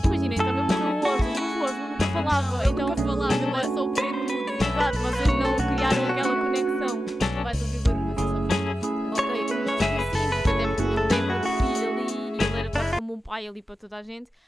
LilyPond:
<<
  \new Staff \with { instrumentName = "Horn section" } { \time 4/4 \key fis \minor \tempo 4 = 92 <a e'' gis''>1 | <b' cis''>1~ | <b' cis''>1 | <gis' e''>1~ |
<gis' e''>1 | }
  \new Staff \with { instrumentName = "Clean electric guitar" } { \time 4/4 \key fis \minor r8 a'4 fis'16 e'16 fis'2~ | fis'4 r4 cis''16 bis'16 b'16 cis''16 e''16 b'16 a'16 b'16 | cis''16 a'16 fis'16 a'16 b'16 fis'16 fis'4 r4. | r2 cis''16 cis''16 b'16 cis''16 e''16 b'16 a'16 b'16 |
cis''16 a'16 fis'16 a'16 b'16 fis'16 fis'4 r4 e'16 eis'16 | }
  \new Staff \with { instrumentName = "Clean electric guitar" } { \time 4/4 \key fis \minor r4 <a cis' e' gis'>8 r4. <a cis' e' gis'>8 r8 | r4 <fis cis' d' a'>8 r4. <fis cis' d' a'>8 r8 | r4 <fis cis' d' a'>8 r4. <fis cis' d' a'>8 r8 | r4 <a cis' e' gis'>8 r4. <a cis' e' gis'>8 r8 |
r4 <a cis' e' gis'>8 r4. <a cis' e' gis'>8 r8 | }
  \new Staff \with { instrumentName = "Tine electric piano" } { \time 4/4 \key fis \minor <a cis' e' gis'>8 <a cis' e' a'>8. r16 <a cis' e' gis'>4. r4 | <a cis' d' fis'>8 <a cis' d' gis'>8. r16 <a cis' d' fis'>4. r4 | <a cis' d' fis'>8 <a cis' d' fis'>8. r16 <a cis' d' fis'>4. r4 | <a cis' e' gis'>8 <a cis' e' gis'>8. r16 <a cis' e' gis'>4. r4 |
<a cis' e' a'>8 <a cis' e' gis'>8. r16 <a cis' e' gis'>4. r4 | }
  \new Staff \with { instrumentName = "Fingered electric bass" } { \clef bass \time 4/4 \key fis \minor fis,8 fis,8 fis8 r4. fis,8 fis,8 | b,,8 b,,8 b,8 r4. b,,8 b,,8 | b,,8 b,,8 b,8 r4. b,,8 cis,8 | fis,,8 fis,,8 fis,8 r4. fis,,8 fis,,8 |
fis,,8 fis,,8 fis,8 r4. fis,,8 fis,,8 | }
  \new DrumStaff \with { instrumentName = "Drums" } \drummode { \time 4/4 <hh bd>8 hh8 <hh sn>8 hho16 bd16 hh8 hh8 <hh sn>8 hho8 | <hh bd>8 hh8 <hh sn>8 hh8 hh8 hh8 <hh sn>8 hho8 | <hh bd>16 sn16 hh8 <hh sn>8 hh8 hh8 hh16 sn16 <hh sn>8 hho8 | <hh bd>8 hh8 <hh sn>8 hh8 hh8 hh16 sn16 <hh sn>8 <hho sn>8 |
<hh bd>8 hh8 <hh sn>8 hho16 bd16 hh8 hh8 <hh sn>8 hho8 | }
>>